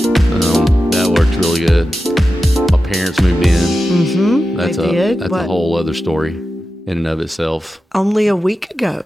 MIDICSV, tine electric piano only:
0, 0, Header, 1, 2, 480
1, 0, Start_track
1, 0, Tempo, 504202
1, 1596, Time_signature, 4, 2, 24, 8
1, 8165, End_track
2, 0, Start_track
2, 0, Title_t, "Tine electric piano"
2, 0, Program_c, 0, 4
2, 32, Note_on_c, 0, 58, 72
2, 35, Note_on_c, 0, 62, 65
2, 38, Note_on_c, 0, 65, 65
2, 42, Note_on_c, 0, 70, 80
2, 485, Note_off_c, 0, 58, 0
2, 486, Note_off_c, 0, 62, 0
2, 488, Note_off_c, 0, 65, 0
2, 490, Note_off_c, 0, 70, 0
2, 507, Note_on_c, 0, 58, 90
2, 514, Note_on_c, 0, 62, 82
2, 520, Note_on_c, 0, 65, 84
2, 527, Note_on_c, 0, 67, 99
2, 1337, Note_off_c, 0, 58, 0
2, 1340, Note_off_c, 0, 62, 0
2, 1343, Note_off_c, 0, 65, 0
2, 1347, Note_off_c, 0, 67, 0
2, 1591, Note_on_c, 0, 60, 69
2, 1595, Note_on_c, 0, 62, 61
2, 1598, Note_on_c, 0, 65, 62
2, 1602, Note_on_c, 0, 69, 79
2, 1686, Note_off_c, 0, 60, 0
2, 1688, Note_off_c, 0, 62, 0
2, 1689, Note_off_c, 0, 65, 0
2, 1691, Note_off_c, 0, 69, 0
2, 1951, Note_on_c, 0, 60, 64
2, 1954, Note_on_c, 0, 62, 58
2, 1956, Note_on_c, 0, 65, 62
2, 1959, Note_on_c, 0, 69, 73
2, 2405, Note_off_c, 0, 60, 0
2, 2406, Note_off_c, 0, 62, 0
2, 2407, Note_off_c, 0, 65, 0
2, 2409, Note_off_c, 0, 69, 0
2, 2430, Note_on_c, 0, 60, 90
2, 2432, Note_on_c, 0, 62, 81
2, 2436, Note_on_c, 0, 65, 78
2, 2439, Note_on_c, 0, 69, 98
2, 2525, Note_off_c, 0, 60, 0
2, 2526, Note_off_c, 0, 62, 0
2, 2528, Note_off_c, 0, 65, 0
2, 2529, Note_off_c, 0, 69, 0
2, 3149, Note_on_c, 0, 60, 76
2, 3152, Note_on_c, 0, 62, 70
2, 3156, Note_on_c, 0, 65, 69
2, 3159, Note_on_c, 0, 69, 84
2, 3257, Note_off_c, 0, 60, 0
2, 3259, Note_on_c, 0, 55, 74
2, 3269, Note_on_c, 0, 60, 70
2, 3274, Note_off_c, 0, 62, 0
2, 3276, Note_off_c, 0, 65, 0
2, 3277, Note_off_c, 0, 69, 0
2, 3288, Note_on_c, 0, 67, 81
2, 6254, Note_off_c, 0, 55, 0
2, 6264, Note_off_c, 0, 60, 0
2, 6283, Note_off_c, 0, 67, 0
2, 8165, End_track
0, 0, End_of_file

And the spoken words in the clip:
Um, that works really good. My parents moved in. Mm-hmm. That's They a did? that's What? a whole other story in and of itself. Only a week ago.